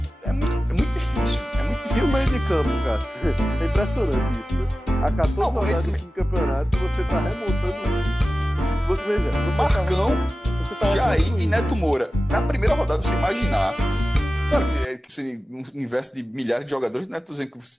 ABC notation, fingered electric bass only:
X:1
M:4/4
L:1/16
Q:"Swing 16ths" 1/4=81
K:Gdor
V:1 name="Fingered electric bass" clef=bass
z G,,, B,,,2 B,,,2 A,,, z G,,, z G,,, B,,, D,,2 C,,2 | z F,,, A,,,2 A,,,2 G,,, z F,,, z F,,, A,,, C,,2 D,,2 | z G,,, B,,,2 B,,,2 A,,, z G,,, z G,,, B,,, D,,2 F,,,2 | z B,,, D,,2 D,,2 C,, z B,,, z B,,, D,, F,,2 D,,2 |
z G,,, B,,,2 B,,,2 A,,, z G,,, z G,,, B,,, D,,2 C,,2 |]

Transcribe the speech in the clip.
é, muito, é muito difícil. É muito difícil. E o meio de campo, Cássio? É impressionante isso, né? A 14 não, rodadas esse... do campeonato, você está remontando o time. Você veja, você tá Marcão. Tá você tá Jair e Neto Moura. Na primeira rodada, você imaginar. Claro que, é, que um universo de milhares de jogadores, não é dizendo que você